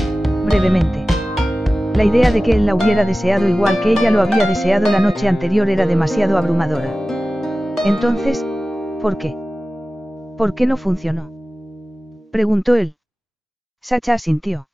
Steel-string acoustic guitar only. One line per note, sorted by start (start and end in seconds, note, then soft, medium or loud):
0.00 0.49 G#2 medium
0.00 0.49 D#3 medium
0.00 0.53 C4 soft
0.00 0.23 D#4 medium
0.00 0.49 G#4 medium
0.24 0.49 D#4 medium
0.52 2.22 G#2 medium
0.52 1.38 C4 medium
1.09 1.94 D#3 medium
1.09 1.66 D#4 medium
1.39 2.79 C4 soft
1.67 2.77 D#4 soft
1.95 2.77 D#3 medium
1.95 2.78 G#4 medium
2.23 2.50 G2 soft
2.51 2.80 G#2 medium
2.79 4.25 A#2 medium
2.79 3.65 C4 soft
3.37 5.11 F3 medium
3.37 3.94 F4 medium
3.65 4.54 C4 soft
3.95 4.23 F4 medium
4.24 5.11 F2 soft
4.24 4.84 F4 soft
4.55 5.12 C4 soft
4.85 5.12 F4 medium
5.15 5.77 C3 medium
5.15 6.09 C4 soft
5.78 7.86 D#3 soft
5.78 6.40 D#4 soft
6.10 7.08 C4 soft
6.41 7.42 D#4 soft
6.75 7.74 G2 soft
6.75 7.75 G4 soft
7.09 7.75 C4 soft
7.43 7.74 D#4 soft
7.77 12.15 D#2 soft
7.87 12.20 D#3 soft
7.98 12.25 A#3 soft
8.08 12.30 D#4 soft
8.18 12.35 G4 soft